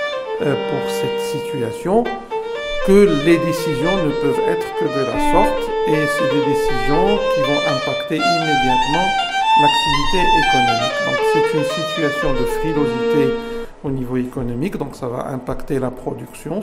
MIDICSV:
0, 0, Header, 1, 2, 480
1, 0, Start_track
1, 0, Tempo, 545455
1, 354, Time_signature, 6, 3, 24, 8
1, 1799, Tempo, 514580
1, 4199, Tempo, 535236
1, 5159, Tempo, 499584
1, 10439, Tempo, 517688
1, 11399, Tempo, 540541
1, 12670, End_track
2, 0, Start_track
2, 0, Title_t, "Violin"
2, 0, Program_c, 0, 40
2, 0, Note_on_c, 0, 74, 62
2, 111, Note_on_c, 0, 72, 55
2, 115, Note_off_c, 0, 74, 0
2, 232, Note_off_c, 0, 72, 0
2, 236, Note_on_c, 0, 69, 52
2, 351, Note_off_c, 0, 69, 0
2, 353, Note_on_c, 0, 70, 63
2, 354, Note_on_c, 0, 55, 50
2, 1036, Note_off_c, 0, 55, 0
2, 1534, Note_off_c, 0, 70, 0
2, 1804, Note_on_c, 0, 67, 60
2, 1879, Note_off_c, 0, 67, 0
2, 2042, Note_on_c, 0, 69, 64
2, 2090, Note_off_c, 0, 69, 0
2, 2160, Note_on_c, 0, 70, 60
2, 2272, Note_on_c, 0, 74, 66
2, 2278, Note_off_c, 0, 70, 0
2, 2515, Note_off_c, 0, 74, 0
2, 2515, Note_on_c, 0, 72, 63
2, 2590, Note_off_c, 0, 72, 0
2, 2751, Note_on_c, 0, 75, 69
2, 2873, Note_off_c, 0, 75, 0
2, 2880, Note_on_c, 0, 74, 70
2, 2991, Note_on_c, 0, 72, 64
2, 3000, Note_off_c, 0, 74, 0
2, 3231, Note_on_c, 0, 70, 74
2, 3232, Note_off_c, 0, 72, 0
2, 3473, Note_on_c, 0, 74, 75
2, 3476, Note_off_c, 0, 70, 0
2, 3593, Note_on_c, 0, 72, 64
2, 3594, Note_off_c, 0, 74, 0
2, 3642, Note_off_c, 0, 72, 0
2, 3709, Note_on_c, 0, 70, 66
2, 3947, Note_off_c, 0, 70, 0
2, 3947, Note_on_c, 0, 69, 62
2, 4187, Note_on_c, 0, 67, 65
2, 4194, Note_off_c, 0, 69, 0
2, 4313, Note_off_c, 0, 67, 0
2, 4313, Note_on_c, 0, 69, 61
2, 4435, Note_off_c, 0, 69, 0
2, 4435, Note_on_c, 0, 75, 70
2, 4676, Note_on_c, 0, 62, 79
2, 4679, Note_off_c, 0, 75, 0
2, 4917, Note_off_c, 0, 62, 0
2, 4930, Note_on_c, 0, 72, 71
2, 5045, Note_off_c, 0, 72, 0
2, 5050, Note_on_c, 0, 70, 66
2, 5151, Note_on_c, 0, 69, 68
2, 5162, Note_off_c, 0, 70, 0
2, 5389, Note_on_c, 0, 74, 74
2, 5392, Note_off_c, 0, 69, 0
2, 5636, Note_off_c, 0, 74, 0
2, 5636, Note_on_c, 0, 72, 80
2, 5753, Note_on_c, 0, 70, 71
2, 5760, Note_off_c, 0, 72, 0
2, 5871, Note_on_c, 0, 69, 73
2, 5878, Note_off_c, 0, 70, 0
2, 6117, Note_on_c, 0, 67, 79
2, 6118, Note_off_c, 0, 69, 0
2, 6357, Note_on_c, 0, 69, 78
2, 6364, Note_off_c, 0, 67, 0
2, 6485, Note_off_c, 0, 69, 0
2, 6485, Note_on_c, 0, 70, 70
2, 6598, Note_on_c, 0, 72, 81
2, 6607, Note_off_c, 0, 70, 0
2, 6839, Note_on_c, 0, 74, 89
2, 6842, Note_off_c, 0, 72, 0
2, 7075, Note_on_c, 0, 75, 96
2, 7086, Note_off_c, 0, 74, 0
2, 7204, Note_off_c, 0, 75, 0
2, 7206, Note_on_c, 0, 74, 83
2, 7330, Note_off_c, 0, 74, 0
2, 7564, Note_on_c, 0, 77, 95
2, 7794, Note_off_c, 0, 77, 0
2, 7798, Note_on_c, 0, 79, 85
2, 8041, Note_on_c, 0, 81, 87
2, 8043, Note_off_c, 0, 79, 0
2, 8165, Note_on_c, 0, 82, 91
2, 8170, Note_off_c, 0, 81, 0
2, 8276, Note_on_c, 0, 79, 89
2, 8292, Note_off_c, 0, 82, 0
2, 8517, Note_on_c, 0, 77, 80
2, 8525, Note_off_c, 0, 79, 0
2, 8640, Note_on_c, 0, 79, 88
2, 8645, Note_off_c, 0, 77, 0
2, 8754, Note_on_c, 0, 81, 94
2, 8762, Note_off_c, 0, 79, 0
2, 8992, Note_off_c, 0, 81, 0
2, 8993, Note_on_c, 0, 82, 102
2, 9235, Note_off_c, 0, 82, 0
2, 9235, Note_on_c, 0, 84, 93
2, 9354, Note_on_c, 0, 82, 85
2, 9356, Note_off_c, 0, 84, 0
2, 9472, Note_on_c, 0, 81, 98
2, 9473, Note_off_c, 0, 82, 0
2, 9711, Note_off_c, 0, 81, 0
2, 9712, Note_on_c, 0, 79, 96
2, 9950, Note_off_c, 0, 79, 0
2, 9959, Note_on_c, 0, 77, 99
2, 10075, Note_off_c, 0, 77, 0
2, 10080, Note_on_c, 0, 75, 88
2, 10186, Note_on_c, 0, 74, 87
2, 10194, Note_off_c, 0, 75, 0
2, 10428, Note_off_c, 0, 74, 0
2, 10439, Note_on_c, 0, 69, 101
2, 10675, Note_off_c, 0, 69, 0
2, 10676, Note_on_c, 0, 70, 79
2, 10794, Note_off_c, 0, 70, 0
2, 10802, Note_on_c, 0, 72, 74
2, 10914, Note_on_c, 0, 75, 79
2, 10917, Note_off_c, 0, 72, 0
2, 11153, Note_on_c, 0, 74, 71
2, 11154, Note_off_c, 0, 75, 0
2, 11396, Note_off_c, 0, 74, 0
2, 11396, Note_on_c, 0, 72, 76
2, 11514, Note_off_c, 0, 72, 0
2, 11515, Note_on_c, 0, 70, 64
2, 11630, Note_off_c, 0, 70, 0
2, 11637, Note_on_c, 0, 69, 64
2, 11875, Note_off_c, 0, 69, 0
2, 11877, Note_on_c, 0, 70, 73
2, 11879, Note_on_c, 0, 58, 59
2, 12566, Note_off_c, 0, 58, 0
2, 12600, Note_off_c, 0, 70, 0
2, 12670, End_track
0, 0, End_of_file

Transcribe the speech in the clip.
euh, pour cette situation, que les décisions ne peuvent être que de la sorte, et c'est des décisions qui vont impacter immédiatement l'activité économique. Donc c'est une situation de frilosité au niveau économique, donc ça va impacter la production.